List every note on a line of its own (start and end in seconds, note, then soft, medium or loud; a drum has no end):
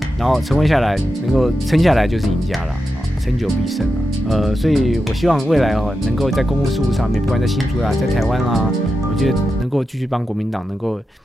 0.00 0.41 D2 medium
0.00 0.96 F3 medium
0.00 0.97 G3 medium
0.00 0.97 A#3 medium
0.00 0.98 D4 medium
0.00 finger snap medium
0.00 kick loud
0.00 shaker soft
0.35 shaker medium
0.51 0.88 G1 medium
0.51 low conga medium
0.51 shaker soft
0.65 kick medium
0.65 shaker soft
0.96 1.08 G1 medium
0.96 1.24 F3 medium
0.96 1.25 G3 medium
0.96 1.25 A#3 medium
0.96 1.25 D4 medium
0.96 shaker medium
1.15 shaker soft
1.26 1.67 F1 medium
1.26 3.45 G3 medium
1.26 3.45 A3 medium
1.26 3.46 C4 medium
1.26 3.47 D4 medium
1.26 kick loud
1.26 shaker soft
1.61 shaker medium
1.77 1.96 F1 medium
1.77 shaker soft
1.91 kick loud
1.91 shaker soft
2.09 2.46 F1 medium
2.23 low conga medium
2.23 shaker medium
2.42 shaker soft
2.54 2.93 C2 medium
2.54 finger snap medium
2.54 kick loud
2.54 shaker soft
2.86 shaker medium
3.03 3.41 F1 medium
3.03 shaker soft
3.17 kick loud
3.17 shaker soft
3.48 3.60 F1 medium
3.48 3.77 G3 medium
3.48 3.77 A3 medium
3.48 3.77 C4 medium
3.48 3.78 D4 medium
3.48 shaker medium
3.67 shaker soft
3.79 4.20 F1 medium
3.79 5.52 G3 medium
3.79 5.52 A3 medium
3.79 5.53 C4 medium
3.79 kick loud
3.79 shaker soft
3.83 5.54 D4 medium
4.13 shaker medium
4.29 4.48 F1 medium
4.29 shaker soft
4.44 kick loud
4.44 shaker soft
4.61 4.99 F1 medium
4.75 low conga medium
4.75 shaker medium
4.94 shaker soft
5.07 5.18 F1 medium
5.07 finger snap medium
5.07 kick loud
5.07 shaker soft
5.39 shaker medium
5.55 5.65 F1 medium
5.55 5.98 G3 medium
5.55 5.98 A3 medium
5.55 5.98 C4 medium
5.55 5.98 D4 medium
5.55 low conga medium
5.55 shaker soft
5.70 kick loud
5.70 shaker soft
6.00 6.23 F1 medium
6.00 6.29 G3 medium
6.00 6.29 A3 medium
6.00 6.30 C4 medium
6.00 6.30 D4 medium
6.00 shaker medium
6.20 shaker soft
6.31 6.72 G1 medium
6.31 8.50 F3 medium
6.31 8.50 G3 medium
6.31 6.50 G3 medium
6.31 9.62 G3 medium
6.31 8.51 A#3 medium
6.31 8.52 D4 medium
6.31 kick medium
6.31 shaker soft
6.57 9.62 D4 medium
6.57 9.62 G4 medium
6.65 7.12 G4 medium
6.65 darbuka tek soft
6.65 shaker medium
6.82 7.01 G1 medium
6.82 shaker soft
6.96 kick loud
6.96 shaker soft
7.14 7.51 G1 medium
7.14 7.27 D4 medium
7.26 7.90 G3 medium
7.26 9.62 A#4 medium
7.26 darbuka dum medium
7.26 low conga medium
7.26 shaker medium
7.45 darbuka ka soft
7.45 shaker soft
7.60 7.99 D2 medium
7.60 finger snap medium
7.60 kick loud
7.60 shaker soft
7.91 8.07 G4 medium
7.91 darbuka tek medium
7.91 shaker medium
8.08 8.46 G1 medium
8.08 8.21 D4 medium
8.08 shaker soft
8.22 8.39 D4 medium
8.22 kick loud
8.22 darbuka ka soft
8.22 shaker soft
8.40 8.53 G3 medium
8.40 darbuka tek medium
8.53 8.66 G1 medium
8.53 8.82 F3 medium
8.53 8.82 G3 medium
8.53 8.82 A#3 medium
8.53 8.83 D4 medium
8.53 darbuka ka soft
8.53 darbuka tek medium
8.53 shaker medium
8.74 shaker soft
8.83 9.25 G1 medium
8.83 9.62 F3 medium
8.83 9.62 G3 medium
8.83 9.62 A#3 medium
8.83 9.62 D4 medium
8.83 kick loud
8.83 shaker soft
9.03 9.62 G3 medium
9.18 darbuka tek soft
9.18 shaker medium
9.35 9.54 G1 medium
9.35 shaker soft
9.49 kick medium
9.49 shaker soft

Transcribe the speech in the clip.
然后成为下来，能够撑下来就是赢家了啊，撑久必胜了。呃，所以我希望未来哦，能够在公共事务上面，不管在新竹啊，在台湾啦，我觉得能够继续帮国民党能够